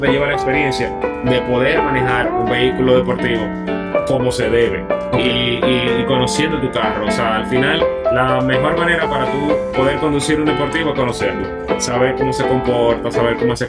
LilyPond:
<<
  \new Staff \with { instrumentName = "Hollow-body jazz guitar" } { \time 4/4 \key g \major \tempo 4 = 124 b'8 g'4. b'4. a'8 | g'8 fis'2. r8 | d''8 b'4. d''4. c''8 | bes'8 a'2. r8 |
c''8 e''8 d''8 c''8 b'8 a'4 c''8~ | c''2.~ c''8 r8 | b'8 g'8 a'8 g'4. a'8 bes'8 | }
  \new Staff \with { instrumentName = "Nylon-string guitar" } { \time 4/4 \key g \major << { <b e' a'>4 <b e' a'>4. <b e' a'>4 <a ees' g'>8~ | <a ees' g'>4 <a dis'>4 r8 <a dis'>4 <a d' g'>8~ | <a d' g'>4 <a d' g'>4. <a d' g'>4 <f bes d'>8~ | <f bes d'>4 <f bes d'>4 <bes e' a'>8 <bes e' a'>4 <a e' g'>8~ |
<a e' g'>4 r8 <a e' g'>4. <a e' g'>4 | <c' fis' a'>4. <c' fis' a'>4. <c' fis' a'>4 | <b e' a'>4 r8 <b e' a'>4. <b e' a'>4 | } \\ { g2 d2 | b,2 fis,2 | e2 b,2 | g,2 c2 |
f2 c2 | d2 a,2 | g2 d2 | } >> }
  \new Staff \with { instrumentName = "Fingered electric bass" } { \clef bass \time 4/4 \key g \major g,,4. d,8 d,8 d,4. | b,,4. fis,8 fis,8 fis,4. | e,4. b,,8 b,,8 b,,4. | g,4. d,8 c,8 g,4. |
f,4. c,8 c,8 c,4. | d,4. a,,8 a,,8 a,,4. | g,,4. d,8 d,8 d,4. | }
  \new DrumStaff \with { instrumentName = "Drums" } \drummode { \time 4/4 r4 r4 r4 r4 | r4 r4 r4 r4 | r4 r4 r4 r4 | r4 r4 r4 r4 |
<hh bd ss>8 hh8 hh8 <hh bd>8 <hh bd ss>8 hh8 hh8 <hh bd ss>8 | <hh bd>8 hh8 <hh ss>8 <hh bd>8 <hh bd>8 <hh ss>8 hh8 <hh bd>8 | <hh bd ss>8 hh8 hh8 <hh bd>8 <hh bd ss>8 hh8 hh8 <hh bd ss>8 | }
>>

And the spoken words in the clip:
te lleva la experiencia de poder manejar un vehículo deportivo como se debe. Y, y- y conociendo tu carro. O sea, al final, la mejor manera para tú poder conducir un deportivo es conocerlo. Saber cómo se comporta, saber cómo ese